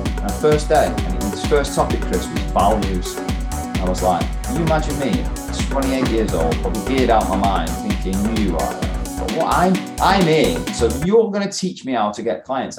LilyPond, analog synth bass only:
\new Staff \with { instrumentName = "Analog synth bass" } { \clef bass \time 4/4 \key b \minor \tempo 4 = 130 r8 b,,16 r8. b,,16 a,,16 r16 b,,8 r8 b,,16 r16 b,,16 | r8 b,,16 r8. b,,16 a,,16 r4. d,16 r16 | r8 b,,16 r8. b,,16 a,,16 r16 b,,8 r8 b,,16 r16 b,,16 | r8 b,,16 r8. b,,16 a,,16 r16 b,,16 r16 a,,16 r16 b,,16 b,,16 b,,16 |
r8 b,,16 r8. b,,16 a,,16 r16 b,,8 r8 b,,16 r16 b,,16 | r8 b,,16 r8. b,,16 a,,16 r8 fis,,8 r16 d,8 b,,16 | }